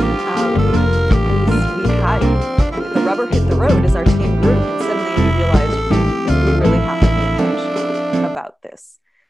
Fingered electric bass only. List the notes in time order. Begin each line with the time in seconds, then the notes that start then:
Already playing: A1
0.56 G1
0.74 F1
1.12 A1
1.30 G1
1.48 A1
1.85 A#1
2.22 C2
3.33 F1
3.70 F1
4.07 G1
4.26 A1
4.44 G1
5.18 F1
5.54 A1
5.92 A1
6.29 D2
6.66 A1
7.02 A1